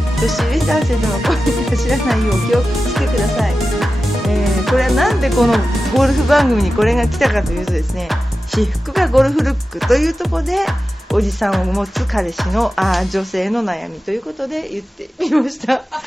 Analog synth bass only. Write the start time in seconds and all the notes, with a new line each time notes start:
0.18 G#1
0.61 G#2
1.03 A#1
1.46 A#1
1.89 A#1
2.32 A#2
2.75 G#1
3.18 G#1
3.61 G#1
4.03 G#2
4.46 B1
4.89 B1
5.32 A#1
5.75 A#1
6.18 D#2
6.61 D#2
7.03 D#2
7.46 D#1
7.89 A#1
8.32 A#1
8.75 A#1
9.18 A#2